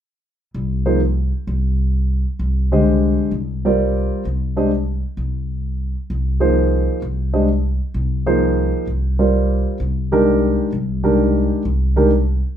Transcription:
0.54 C2
0.86 F3 A#3 D#4 G#4 C5
1.47 C2
2.39 C2
2.72 D3 G#3 G4 C5 D#5
3.31 C2
3.65 G3 C4 F4 A#4 D5
4.25 C2
4.56 G#3 D4 G4 C5 D#5
5.17 C2
6.10 C2
6.40 F3 A#3 D#4 G#4 C5
7.02 C2
7.33 G#3 D4 G4 C5 D#5
7.94 C2
8.26 F3 A#3 D#4 G#4 C5
8.87 C2
9.19 G3 C4 F4 A#4 D5
9.80 C2
10.12 D#3 G#3 D4 G4 A#4
10.72 C2
11.04 D#3 G#3 D4 G4 A#4
11.65 C2
11.96 D#3 G#3 D4 G4 A#4

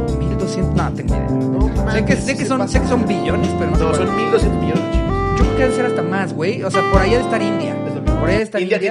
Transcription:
Already playing: A#2 D3 G3 A#3 C4 E4
0.08 C2 A3, closed hi-hat, low conga
0.27 closed hi-hat
0.40 closed hi-hat, high conga
0.61 D2 A2 D3 G3 C4, closed hi-hat
0.65 D4
0.73 snare, high conga
0.93 closed hi-hat, high conga
1.06 C2 A2 D3, kick, closed hi-hat, muted conga, low conga
1.11 G3 C4 E4
1.28 C3, closed hi-hat
1.41 closed hi-hat, muted conga
1.61 kick, closed hi-hat
1.74 C2 A2 D3 G3 C4, kick, closed hi-hat, muted conga, high conga
1.79 D4
1.94 closed hi-hat, high conga
2.07 snare, muted conga
2.28 closed hi-hat, high conga
2.40 open hi-hat, muted conga, low conga
2.61 closed hi-hat
2.74 F2 A2 D3 G3 C4, kick, closed hi-hat, low conga
2.79 E4
2.85 F4
2.94 snare, closed hi-hat
3.06 F4, closed hi-hat, muted conga, high conga
3.28 F2, closed hi-hat
3.40 snare, muted conga, high conga
3.60 closed hi-hat, high conga
3.74 A4, kick, closed hi-hat, muted conga, low conga
3.93 A2 D3 G3 C4, closed hi-hat
3.98 F4
4.06 G4, closed hi-hat, muted conga
4.27 closed hi-hat
4.36 G#2 E4
4.41 E2 D3 G3 C4 F4, kick, closed hi-hat, muted conga, high conga
4.45 A2 A4
4.61 closed hi-hat, high conga
4.73 snare, muted conga
4.77 E4
4.94 kick, closed hi-hat, high conga
5.06 F1 G4, open hi-hat, low conga
5.26 closed hi-hat
5.40 G1 A2 D3 G3 C4 A4, kick, snare, crash
5.45 F4
6.74 G4
6.94 G1 A2 D3 G3 C4, kick, snare, crash
6.98 D4
7.06 F4
7.40 E4
7.62 D4
8.07 A1 A2 D3 G3 C4 E4, kick, closed hi-hat, muted conga, low conga
8.12 D#4
8.18 E4
8.27 snare, closed hi-hat

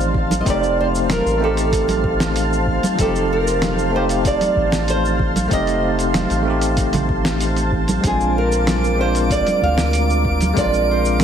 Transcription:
Already playing: A1 A3 C4 D#4 G4 C5 F5 A5
0.00 shaker
0.14 kick
0.31 open hi-hat, high conga, shaker
0.41 A3 D#5
0.45 F1 C4 D#4, kick, open hi-hat, shaker
0.50 G4 D5
0.63 shaker
0.80 C5
0.95 shaker
1.04 C5
1.10 A#4, snare, open hi-hat, high conga, shaker
1.26 A1, shaker
1.38 A3 C4
1.42 D#4 G4 A4
1.57 open hi-hat, shaker
1.72 kick, open hi-hat, shaker
1.88 open hi-hat, high conga, shaker
2.04 kick
2.20 snare, shaker
2.36 open hi-hat, shaker
2.53 shaker
2.67 kick
2.83 open hi-hat, high conga, shaker
2.95 F1 F3 C4, kick, open hi-hat
2.99 D#4 G4 A4, shaker
3.16 shaker
3.33 A#4
3.47 shaker
3.62 snare, open hi-hat, high conga, shaker
3.74 A4
3.79 shaker
3.90 A3 C4
3.95 D#4 G4 C5
4.09 open hi-hat, shaker
4.25 D5, kick, open hi-hat, shaker
4.41 open hi-hat, high conga, shaker
4.56 A1, kick
4.72 snare, shaker
4.88 C5, open hi-hat, shaker
5.05 shaker
5.19 kick
5.36 open hi-hat, high conga, shaker
5.48 F1 A3 C4, kick, open hi-hat
5.52 D#4 G4 D#5, shaker
5.67 open hi-hat, shaker
5.99 open hi-hat, shaker
6.14 snare, open hi-hat, high conga, shaker
6.30 A1, open hi-hat, shaker
6.43 A3 C4
6.47 D#4 G4
6.61 open hi-hat, shaker
6.77 kick, open hi-hat, shaker
6.93 open hi-hat, high conga, low conga, shaker
7.09 kick
7.25 snare, shaker
7.40 open hi-hat, shaker
7.56 open hi-hat, shaker
7.72 A1, kick
7.88 open hi-hat, high conga, shaker
8.01 A#1 G#3 C4 A#4 F5 D6 D7, kick, open hi-hat, shaker
8.05 D4 F4 G#4
8.21 shaker
8.38 A#4
8.52 shaker
8.67 snare, open hi-hat, high conga, shaker
8.84 shaker
8.96 G#3 C4
9.00 D4 F4 C5
9.15 open hi-hat, shaker
9.30 D5, kick, open hi-hat, shaker
9.47 open hi-hat, high conga, shaker
9.62 D2 F5, kick
9.78 snare, shaker
9.93 open hi-hat, shaker
10.10 shaker
10.25 kick
10.41 open hi-hat, high conga, shaker
10.53 A#1 G#3 C4, kick, open hi-hat
10.58 D4 F4 D5, shaker
10.74 shaker
10.91 C5
11.05 shaker
11.20 snare, open hi-hat

